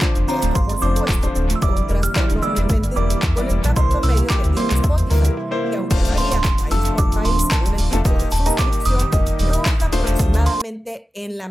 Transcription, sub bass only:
0.16 0.24 F1 medium
0.42 0.51 D1 medium
0.55 0.74 G1 medium
0.82 1.00 F1 medium
1.09 1.27 D1 loud
1.35 1.54 D1 loud
1.62 1.81 E1 loud
1.89 2.07 E1 medium
2.30 2.39 D1 medium
2.57 2.65 E1 medium
2.70 2.88 G1 medium
2.96 3.15 E1 medium
3.23 3.33 E2 loud
3.50 3.60 E1 medium
3.64 3.73 A#1 medium
3.76 3.95 C2 loud
4.03 4.22 C2 loud
4.44 4.53 D2 medium
4.71 4.80 C2 medium
4.84 5.02 E2 medium
5.10 5.29 D2 loud
5.91 6.19 D1 loud
6.32 6.40 D1 loud
6.71 6.90 F1 loud
6.98 7.17 F1 loud
7.25 7.43 D1 medium
7.66 7.74 D1 medium
7.78 7.88 D1 medium
7.93 8.01 E1 medium
8.05 8.24 D#1 loud
8.32 8.50 D#1 loud
8.85 9.04 F1 medium
9.13 9.31 F1 loud
9.39 9.58 D#1 medium
9.80 9.89 D#1 medium
9.93 10.02 D1 loud
10.07 10.15 E1 medium
10.19 10.48 D2 loud

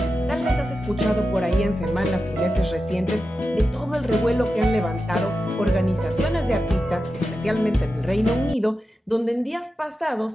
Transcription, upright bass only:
0.00 0.27 B1 medium
0.50 1.31 B1 medium
1.53 2.34 F#1 medium
2.57 3.38 E2 medium
3.60 4.42 B1 medium
4.64 5.46 A1 medium
5.68 6.12 G#1 medium
6.18 6.62 F#1 medium
6.71 7.53 E1 medium
7.75 8.54 B1 medium

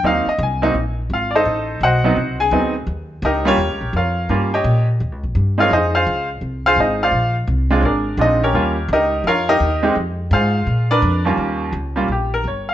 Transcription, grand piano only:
0.04 0.25 F#3 medium
0.04 0.25 A#3 medium
0.04 0.25 C4 medium
0.04 0.25 D#4 medium
0.04 0.28 F5 medium
0.29 0.40 D#5 medium
0.43 0.96 G#5 medium
0.62 0.73 F#3 medium
0.62 0.74 A#3 medium
0.62 0.74 C4 medium
0.62 0.74 D#4 medium
1.14 1.35 F4 medium
1.14 1.34 F5 medium
1.31 1.32 D5 medium
1.35 1.79 D#4 medium
1.35 1.79 A4 medium
1.35 1.79 C5 medium
1.35 1.79 D#5 medium
1.83 2.37 F#4 medium
1.83 2.37 C5 medium
1.83 2.37 D#5 medium
1.83 2.37 F#5 medium
2.04 2.15 F#3 medium
2.04 2.15 B3 medium
2.04 2.16 C4 medium
2.04 2.16 D#4 medium
2.40 2.73 G#4 medium
2.40 2.73 G#5 loud
2.52 2.73 F#3 medium
2.52 2.73 B3 medium
2.52 2.73 C4 medium
2.52 2.73 D#4 medium
3.25 3.46 D#4 medium
3.25 3.46 G4 medium
3.25 3.47 A#4 medium
3.25 3.46 D#5 medium
3.45 3.57 G3 medium
3.45 3.57 A#3 medium
3.45 3.57 C#4 medium
3.45 3.57 F4 medium
3.45 3.92 G4 medium
3.45 3.92 A#4 medium
3.45 3.91 C#5 loud
3.96 4.29 F4 medium
3.96 4.49 A#4 medium
3.96 4.50 C#5 medium
3.96 4.50 F5 medium
4.29 4.50 G3 medium
4.29 4.50 A#3 medium
4.29 4.50 C#4 medium
4.29 4.51 F4 medium
4.54 4.86 G4 medium
4.54 4.86 C#5 medium
4.54 4.86 D#5 medium
4.54 4.86 G5 medium
5.58 5.69 G#3 medium
5.58 5.69 C4 medium
5.58 5.70 D#4 medium
5.58 5.70 F4 medium
5.58 5.72 A#4 medium
5.58 5.71 C#5 medium
5.58 5.71 F5 medium
5.73 5.95 D#4 medium
5.73 5.94 G#4 medium
5.73 5.94 C5 medium
5.73 5.94 D#5 medium
5.95 6.27 F4 medium
5.95 6.28 G#4 medium
5.95 6.27 C5 medium
5.95 6.27 F5 medium
6.66 6.78 F4 medium
6.66 6.78 G#4 medium
6.66 6.78 C5 medium
6.66 6.77 F5 loud
6.80 7.01 D#4 medium
6.80 7.01 G#4 medium
6.80 7.01 C5 medium
6.80 7.01 D#5 medium
7.03 7.35 F4 medium
7.03 7.35 C5 medium
7.03 7.35 D5 medium
7.03 7.34 F5 medium
7.70 7.82 G#3 medium
7.70 7.82 C4 medium
7.70 7.82 D4 medium
7.70 7.82 F4 medium
7.80 7.83 C#5 medium
7.85 8.17 D4 medium
7.85 8.18 G#4 medium
7.85 8.17 A#4 medium
7.85 8.17 D5 medium
8.19 8.39 G#3 medium
8.19 8.40 C4 medium
8.19 8.40 D4 medium
8.19 8.43 D#4 medium
8.19 8.40 F4 medium
8.19 8.42 D#5 medium
8.44 8.53 C#4 medium
8.44 8.87 G4 medium
8.44 8.87 A#4 medium
8.44 8.87 C#5 medium
8.54 8.75 G3 medium
8.54 8.75 A#3 medium
8.54 8.75 C#4 medium
8.54 8.75 F4 medium
8.93 9.24 D#4 medium
8.93 9.24 G4 medium
8.93 9.25 A#4 medium
8.93 9.24 D#5 medium
9.27 9.49 F4 medium
9.27 9.48 A#4 medium
9.27 9.49 C#5 medium
9.27 9.48 F5 medium
9.49 9.82 D#4 medium
9.49 9.82 G4 medium
9.49 9.93 A#4 medium
9.49 9.93 D#5 loud
9.83 9.94 G#3 medium
9.83 9.94 C4 medium
9.83 9.95 D#4 medium
9.83 9.95 G4 medium
10.33 10.87 F4 medium
10.33 10.87 G#4 medium
10.33 10.65 C5 medium
10.33 10.87 F5 medium
10.91 11.23 D4 medium
10.91 11.24 A#4 medium
10.91 11.24 B4 medium
10.91 11.23 D5 loud
11.25 11.71 D#2 medium
11.25 11.71 G3 medium
11.25 11.71 A#3 medium
11.25 11.71 C#4 medium
11.25 11.71 F4 medium
11.96 12.07 G3 medium
11.96 12.07 A#3 medium
11.96 12.07 C#4 medium
11.96 12.08 F4 medium
12.12 12.33 G4 medium
12.34 12.45 A#4 medium
12.48 12.68 C#5 medium
12.69 12.74 F5 medium

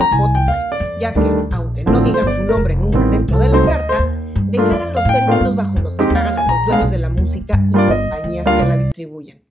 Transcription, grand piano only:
0.01 0.12 A#5 loud
0.12 0.34 G#5 medium
0.35 0.46 G5 medium
0.48 0.70 F5 medium
0.72 1.15 D5 medium
1.16 1.37 D#3 medium
1.16 1.38 G3 medium
1.16 1.38 A3 medium
1.16 1.38 D4 medium
1.86 2.08 D3 medium
1.86 2.08 F3 medium
1.86 2.08 A3 medium
1.86 2.08 C4 medium
1.92 2.12 A4 medium
2.14 2.24 C5 medium
2.27 2.47 D5 medium
2.49 2.59 A#4 medium
2.93 3.14 D#3 medium
2.93 3.15 G3 soft
2.93 3.15 B3 medium
2.93 3.15 C4 medium
3.33 3.53 A4 medium
3.51 3.63 F#3 medium
3.51 3.63 A3 medium
3.51 3.63 C4 medium
3.51 3.64 D#4 medium
3.51 3.65 C5 medium
3.67 3.88 D#5 medium
3.89 4.00 C5 medium
4.57 4.69 A3 medium
4.57 4.69 A#3 medium
4.57 4.69 D4 medium
4.57 4.69 F4 medium
4.73 4.94 D5 medium
4.97 5.07 F5 medium
5.09 5.30 G5 loud
5.27 5.39 A3 medium
5.27 5.39 A#3 medium
5.27 5.39 D4 medium
5.27 5.40 F4 medium
5.31 5.42 F5 medium
5.99 6.10 G#3 medium
5.99 6.10 C4 medium
5.99 6.10 D#4 medium
5.99 6.11 G4 medium
6.15 6.36 F5 medium
6.37 6.48 G#5 medium
6.49 6.70 A#5 medium
6.69 6.81 G#3 medium
6.69 6.81 B3 medium
6.69 6.81 D4 medium
6.69 6.82 G#4 medium
6.69 6.79 F5 medium
7.74 7.86 G3 medium
7.74 7.86 A#3 medium
7.74 7.87 D4 medium
7.74 7.87 F4 medium
7.78 7.89 D5 medium
7.91 8.44 D#5 medium
8.46 8.57 G3 medium
8.46 8.57 A#3 medium
8.46 8.58 D4 medium
8.46 8.58 F4 medium
8.46 8.59 F5 loud
8.62 8.92 D5 medium

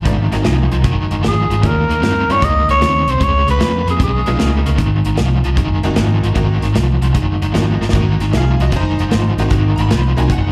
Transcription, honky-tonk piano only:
0.05 0.29 F3 medium
0.05 0.30 A3 soft
0.05 0.30 B3 medium
0.05 0.30 D4 medium
0.32 1.16 F#3 medium
0.32 1.16 A#3 soft
0.32 1.17 C4 soft
0.32 1.17 D#4 medium
1.63 1.87 G3 medium
1.63 1.87 A#3 soft
1.63 1.87 C#4 soft
1.63 1.88 F4 medium
2.29 2.41 G3 medium
2.29 2.41 A#3 medium
2.29 2.41 C#4 medium
2.29 2.41 F4 medium
4.27 4.76 G#3 medium
4.27 4.76 B3 medium
4.27 4.77 D#4 medium
4.27 4.77 F4 medium
5.83 6.33 A#3 medium
5.83 6.34 C4 medium
5.83 6.34 D#4 medium
5.83 6.34 F#4 medium
6.36 6.60 A#3 medium
6.36 6.60 C4 medium
6.36 6.60 D#4 medium
6.36 6.60 F#4 medium
7.54 7.78 A#3 medium
7.54 7.78 C4 soft
7.54 7.78 D#4 medium
7.54 7.79 F#4 medium
7.94 8.18 A#3 medium
7.94 8.18 C4 medium
7.94 8.18 D#4 soft
7.94 8.18 F#4 medium
8.33 8.60 G#4 medium
8.33 8.35 E5 medium
8.37 8.61 F5 medium
8.61 8.73 F#4 medium
8.61 8.73 D#5 medium
8.76 9.38 D#4 medium
8.76 9.51 C5 medium
9.39 9.88 A#3 medium
9.39 9.89 C4 medium
9.39 9.89 D#4 medium
9.39 9.89 F#4 medium
9.76 9.78 A#5 medium
9.80 10.18 B5 loud
10.17 10.29 A#3 medium
10.17 10.29 C4 medium
10.17 10.29 D#4 medium
10.17 10.29 F#4 medium
10.17 10.31 G#5 medium
10.32 10.51 F#5 medium

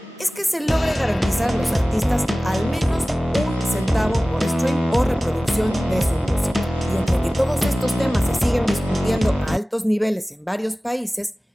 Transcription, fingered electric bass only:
0.69 0.92 E1 medium
0.96 1.19 E1 medium
1.22 1.45 E1 medium
1.48 1.71 E1 medium
1.75 1.99 E1 medium
2.02 2.25 G1 medium
2.28 2.75 E1 medium
2.82 3.05 E1 loud
3.08 3.32 E1 medium
3.35 3.82 B1 medium
3.88 4.12 E1 medium
4.15 4.38 E1 medium
4.41 4.88 E2 medium
4.95 5.18 E1 medium
5.21 5.44 E1 medium
5.48 5.71 E1 medium
5.74 5.97 E1 medium
6.02 6.25 E1 medium
6.28 6.51 G1 medium
6.55 7.01 E1 medium
7.08 7.31 E1 medium
7.35 7.58 E1 medium
7.62 8.08 B1 medium
8.15 8.38 E1 medium
8.41 8.65 E1 medium
8.68 9.15 F#1 medium
9.21 9.44 G1 medium
9.48 9.57 G1 medium

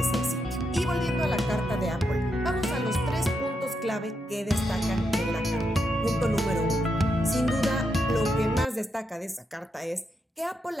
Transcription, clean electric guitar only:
0.00 2.00 B2 medium
0.00 2.31 B3 medium
0.14 1.07 C#4 medium
0.45 1.38 F#4 medium
0.76 3.26 F#3 medium
1.08 1.70 C#4 medium
1.39 2.94 F#4 medium
1.70 2.64 C#4 medium
2.01 3.32 B2 medium
2.32 3.32 B3 medium
2.64 3.83 C#4 medium
2.95 3.32 F#4 medium
4.51 7.00 A3 medium
4.51 6.39 G#4 medium
4.82 5.43 E4 medium
5.13 5.75 C#4 medium
5.44 6.06 E4 medium
5.76 6.69 C#4 soft
6.07 7.31 E4 medium
6.69 7.63 C#4 medium
7.01 8.65 A3 medium
7.32 7.93 E4 medium
7.63 8.25 C#4 medium
7.95 8.56 E4 medium
8.26 8.65 C#4 medium
8.57 8.65 E4 medium

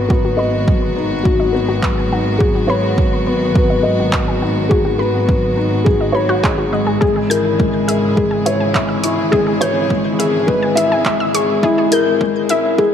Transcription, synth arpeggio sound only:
0.10 0.18 F#4 medium
0.25 0.32 F#4 medium
0.39 0.47 B5 medium
0.96 1.01 B4 medium
1.40 1.44 D#5 medium
1.54 1.59 B4 medium
1.69 1.73 F#4 medium
1.84 1.91 B4 medium
1.98 2.02 G#5 medium
2.12 2.24 F#5 medium
2.41 2.48 F#4 loud
2.55 2.63 F#4 medium
2.70 2.77 B5 medium
3.27 3.32 B4 medium
3.70 3.75 D#5 medium
3.85 3.90 B4 medium
4.00 4.04 F#4 medium
4.14 4.22 B4 medium
4.28 4.33 G#5 medium
4.42 4.54 F#5 medium
4.71 4.79 F#4 loud
4.85 4.93 F#4 medium
4.99 5.08 B5 loud
5.57 5.62 B4 medium
6.01 6.06 D#5 medium
6.15 6.23 B5 medium
6.29 6.34 F#4 loud
6.44 6.52 D#5 medium
6.58 6.70 F#4 medium
6.73 6.78 D#5 medium
6.87 6.99 G#4 medium
7.01 7.09 G#4 loud
7.16 7.24 G#4 medium
7.30 7.38 G6 medium
7.88 7.93 E5 medium
8.31 8.36 G#5 medium
8.46 8.51 E5 medium
8.60 8.72 G#5 medium
8.75 8.83 E5 medium
8.89 8.94 E6 medium
9.03 9.16 C#6 medium
9.32 9.40 G#4 loud
9.47 9.55 G#4 medium
9.61 9.69 G6 loud
10.19 10.24 E5 medium
10.63 10.67 G#5 medium
10.78 10.82 E5 medium
10.92 11.04 G#5 medium
11.06 11.14 E5 medium
11.20 11.25 E6 medium
11.35 11.47 C#6 medium
11.63 11.71 G#4 loud
11.78 11.86 G#4 medium
11.92 12.00 G6 medium
12.50 12.55 E5 medium

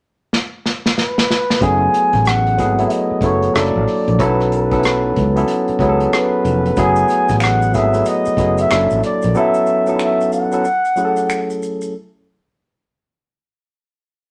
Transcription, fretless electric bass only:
1.62 1.87 F#1 medium
2.14 2.59 A1 medium
2.59 2.84 G#1 medium
3.11 muted fretless electric bass stroke soft
3.21 3.48 F#1 medium
3.55 3.71 F#1 medium
3.75 3.85 A1 medium
4.08 4.20 A#1 medium
4.20 5.12 B1 medium
5.17 5.43 C#2 medium
5.69 muted fretless electric bass stroke soft
5.80 6.06 C#2 medium
6.45 6.71 F1 medium
6.77 7.03 F#1 medium
7.30 7.75 A1 medium
7.75 8.01 G#1 medium
8.27 muted fretless electric bass stroke soft
8.38 8.64 F#1 medium
8.71 8.87 F#1 medium
8.91 9.01 A1 medium
9.24 9.33 A#1 medium

